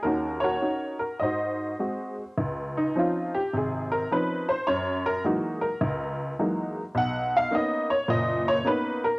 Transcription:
0.03 D#2 D#3 C#4 F#4 A#4
0.40 F#4 A#4 C#5
0.62 C#4 D#4 F#4
0.99 A#4
1.20 G#2 F#4 C5 D#5
1.79 G#3 C4 F#4
2.38 C#2
2.77 D#4
2.96 F3 C4 C#4 D#4 F4
3.35 G4
3.53 G#1 C3 G#4
3.92 A#4
4.11 F3 C4 C#4 D#4 B4
4.49 C5
4.67 F#2 C#5
5.06 A#4
5.24 E3 F#3 G#3 A#3 D#4 F#4
5.61 A#4
5.81 C#2
6.39 E3 F#3 G#3 A#3 D#4
6.95 B1 F#5
7.37 F5
7.51 A#3 B3 C#4 D#4 D#5
7.90 C#5
8.08 F#1 A#2 D#5
8.48 C#5
8.64 A#3 B3 C#4 D#4 B4
9.04 A#4

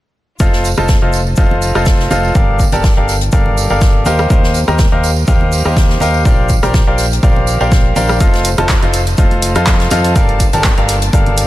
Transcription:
0.40 F1 F4 A4 C5 D#5 F5, kick, tambourine, shaker
0.53 snare
0.64 A5, tambourine, shaker
0.77 F1 F4 A4 C5 D#5 A5, cross-stick, tambourine, high conga
0.88 kick, snare, tambourine, shaker
1.02 F1 F4 A4 C5 D#5 F5
1.12 tambourine, shaker
1.27 tambourine
1.36 F1 F4 A4 C5 D#5 F5, kick, tambourine, shaker
1.51 high conga
1.62 tambourine, shaker
1.75 F1 F4 A4 C5 D#5 F5, cross-stick, tambourine
1.86 kick, snare, tambourine, shaker
2.00 snare
2.11 F1 F4 A4 C5 D#5 F5, tambourine, high conga, shaker
2.24 tambourine
2.35 G1 G4 A4 A#4 D5 F5, kick, tambourine, shaker
2.56 G5, kick, shaker
2.60 tambourine
2.72 G1 G4 A4 A#4 D5 A5, closed hi-hat, tambourine, high conga
2.84 kick, snare, tambourine, shaker
2.94 G1 A#3 G4 A4 A#4 D5 F5
3.08 snare, tambourine, shaker
3.21 closed hi-hat
3.32 G1 G4 A4 A#4 D5 F5, kick, tambourine, shaker
3.46 high conga
3.57 tambourine, shaker
3.70 G1 G4 A4 A#4 D5 F5, tambourine
3.81 kick, snare, shaker
4.05 D#2 G4 A#4 C5 D#5 F5, tambourine, high conga, shaker
4.19 cross-stick, tambourine
4.30 D#2 G4 A#4 C5 D#5 F5, kick, tambourine, shaker
4.44 snare
4.53 D#5, tambourine, shaker
4.68 D#2 G4 A#4 C5 D#5 A#5, cross-stick, tambourine, high conga
4.79 kick, snare, tambourine, shaker
4.92 D#2 G4 A#4 C5 D#5 F5
5.04 tambourine, shaker
5.16 tambourine
5.27 D#2 G4 A#4 C5 D#5 F5, kick, tambourine, shaker
5.41 high conga
5.52 tambourine, shaker
5.65 D#2 G4 A#4 C5 D#5 F5, cross-stick, tambourine
5.77 kick, snare, tambourine, shaker
5.90 snare
6.00 D#2 G4 A#4 C5 D#5 F5, tambourine, high conga, shaker
6.14 tambourine
6.25 A#1 G4 A#4 C5 D5 F5, kick, tambourine, shaker
6.49 kick, tambourine, shaker
6.63 A#1 G4 A#4 C5 D5 A#5, cross-stick, closed hi-hat, tambourine, high conga
6.74 kick, snare, tambourine, shaker
6.87 A#1 G4 A#4 C5 D5 F5
6.98 snare, tambourine, shaker
7.12 D5 A#5, closed hi-hat, tambourine
7.23 A#1 G4 A#4 C5 D5 F5, kick, tambourine, shaker
7.36 high conga
7.47 tambourine, shaker
7.61 A#1 G4 A#4 C5 D5 F5, tambourine
7.72 kick, snare, tambourine, shaker
7.96 A#1 G4 A#4 C5 D5 F5, tambourine, high conga, shaker
8.09 cross-stick, tambourine
8.20 F1 F4 A4 C5 D#5 F5, kick, closed hi-hat, tambourine, shaker
8.34 snare, closed hi-hat
8.45 closed hi-hat, tambourine, shaker
8.58 F1 F4 A4 C5 D#5 A5, cross-stick, closed hi-hat, tambourine, high conga
8.69 kick, snare, clap, closed hi-hat, shaker
8.82 F1 F4 A4 C5 D#5 F5, closed hi-hat
8.93 closed hi-hat, tambourine, shaker
9.07 closed hi-hat, tambourine
9.18 F1 F4 A4 C5 D#5 F5, kick, closed hi-hat, tambourine, shaker
9.31 closed hi-hat, high conga
9.42 closed hi-hat, tambourine, shaker
9.55 F2 F4 A4 C5 D#5 F5, cross-stick, closed hi-hat, tambourine
9.66 kick, snare, clap, closed hi-hat, shaker
9.80 snare, closed hi-hat
9.90 F2 F4 A4 C5 D#5 F5, closed hi-hat, tambourine, high conga, shaker
10.04 closed hi-hat, tambourine
10.15 G1 G4 A4 A#4 D5 F5, kick, closed hi-hat, tambourine, shaker
10.29 closed hi-hat
10.40 kick, closed hi-hat, tambourine, shaker
10.45 A#3
10.53 G1 G4 A4 A#4 D5 A5, closed hi-hat, tambourine, high conga
10.64 kick, snare, clap, closed hi-hat, shaker
10.78 G1 G4 A4 A#4 D5 F5, closed hi-hat
10.88 G5, snare, closed hi-hat, tambourine, shaker
11.02 closed hi-hat, tambourine
11.13 G1 G4 A4 A#4 D5 F5, kick, closed hi-hat, shaker
11.26 closed hi-hat, high conga
11.37 closed hi-hat, tambourine, shaker

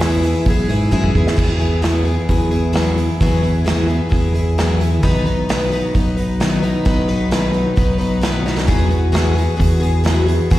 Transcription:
Already playing: E2
0.00 E3 G#3 B3 E4 G#4, snare, open hi-hat
0.23 E4 G#4, open hi-hat
0.27 B3
0.45 B1 G#3 B3 E4, kick, open hi-hat
0.50 G#4
0.68 G#2 B3 E4 G#4, open hi-hat
0.91 F#2 E3 G#3 B3 E4 G#4, kick
1.04 kick
1.15 E2 B3 E4 G#4, kick
1.27 snare
1.37 E2 E3 F#3 B3 E4 G#4, kick, crash
1.60 B3 E4 G#4, open hi-hat
1.82 E3 F#3 B3 E4 G#4, snare, open hi-hat
2.05 B3 E4 G#4, open hi-hat
2.29 E2 F#3 B3 E4 G#4, kick, open hi-hat
2.51 B3 E4 G#4, open hi-hat
2.73 E3 F#3 B3 E4 G#4, snare, open hi-hat
2.97 B3 E4 G#4, open hi-hat
3.21 E2 E3 F#3 B3 E4 G#4, kick, open hi-hat
3.43 B3 E4 G#4, open hi-hat
3.65 E3 F#3 B3 E4 G#4, snare, open hi-hat
3.88 B3 E4 G#4, open hi-hat
4.09 E2 F#3 B3 E4 G#4, kick, open hi-hat
4.34 B3 E4 G#4, open hi-hat
4.58 E3 F#3 B3 E4 G#4, snare, open hi-hat
4.80 B3 E4 G#4, open hi-hat
5.03 B1 B2 D#3 F#3 B3 D#4 B4, kick, open hi-hat
5.25 F#3 B3 D#4 B4, open hi-hat
5.49 B2 D#3 F#3 B3 D#4 B4, snare, open hi-hat
5.72 F#3 B3 D#4 B4, open hi-hat
5.94 B1 F#3 B3 D#4 B4, kick, open hi-hat
6.17 F#3 B3 D#4 B4, open hi-hat
6.40 B2 D#3 F#3 B3 D#4 B4, snare, open hi-hat
6.63 F#3 B3 D#4 B4, open hi-hat
6.85 B1 B2 D#3 F#3 B3 D#4 B4, kick, open hi-hat
7.08 F#3 B3 D#4 B4, open hi-hat
7.31 B2 D#3 F#3 B3 D#4 B4, snare, open hi-hat
7.52 F#3 B3 D#4 B4, open hi-hat
7.76 B1 F#3 B3 D#4 B4, kick, open hi-hat
7.98 F#3 B3 D#4 B4, open hi-hat
8.21 B2 D#3 F#3 B3 D#4 B4, snare, open hi-hat
8.46 F#3 B3 D#4 B4, snare
8.57 snare
8.67 E2 E3 F#3 B3 F#4 G#4, kick, open hi-hat
8.89 B3 F#4 G#4, open hi-hat
9.12 E3 F#3 B3 F#4 G#4, snare, open hi-hat
9.35 B3 F#4 G#4, open hi-hat
9.56 E2 F#3 B3 F#4 G#4, kick, open hi-hat
9.80 B3 F#4 G#4, open hi-hat
10.04 E3 F#3 B3 F#4 G#4, snare, open hi-hat
10.27 B3 F#4 G#4, open hi-hat
10.50 E2 E3 F#3 B3 F#4 G#4, kick, open hi-hat

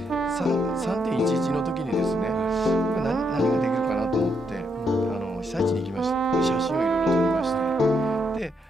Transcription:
0.10 D4
0.41 F3 B3
0.45 C4 E4 G4 A4
0.83 A3
1.18 F3 C4 E4 G4 A4
1.87 A#3
1.92 F3 A3 C4 E4 G4 A4
2.65 F3 C4 E4 G4 A4
3.04 D4
3.39 A#2 C4 D4 E4 F4 A4
4.13 A#2 C4 D4 E4 F4 A4
4.45 A3
4.51 A#3
4.86 G2 A#3 D4 F4 A4
5.46 F4 A4
5.59 G2 A#3 D4 F4 A4
5.97 C4
6.33 F3 C4 E4 G4 A4
6.70 E4
7.06 F3 C4 E4 G4 A4
7.42 C4
7.79 D3 A3 C4 E4 F4 A4

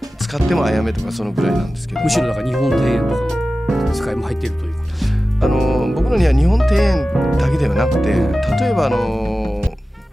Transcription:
0.02 snare
0.21 floor tom
0.39 D#2 C#3 F#3 G#3 F4, kick, crash
0.97 A#2, closed hi-hat
1.37 C#3 F#3 G#3 F4, open hi-hat
1.55 A#1, kick, open hi-hat
1.96 F5
2.13 D#5, closed hi-hat
2.52 C5, muted upright bass stroke, open hi-hat
2.70 A#1 C#3 G#3 A#3 E4 C#5, kick, open hi-hat
3.11 B4
3.29 A#4, closed hi-hat
3.68 C#3 G3 B3 C#4 A4, open hi-hat
3.86 D#2 G4, kick, open hi-hat
4.45 closed hi-hat
4.85 open hi-hat
5.01 G#1, kick, snare, open hi-hat
5.42 D#3 G#3 B3 F#4, kick
5.60 closed hi-hat
5.78 B1
5.99 A1
6.17 B1, kick, open hi-hat
6.60 D#5
6.76 C#5, closed hi-hat
6.94 D#2
7.12 C2 C#3 F3 B3 C#4
7.18 A#4
7.33 C#2, kick, open hi-hat
7.38 B4
7.76 C5
7.91 C#3 F3 B3 D#4 C#5, closed hi-hat
8.34 D#5
8.48 G#1 F5, kick, open hi-hat
8.91 B4
9.07 mid tom
9.25 mid tom
9.45 mid tom
9.63 F#1, kick, crash

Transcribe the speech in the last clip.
使ってもあやめとかそのぐらいなんですけども。むしろだから日本庭園とかの使いも入っているということですか？あの僕の庭は日本庭園だけではなくて、うん。例えばあの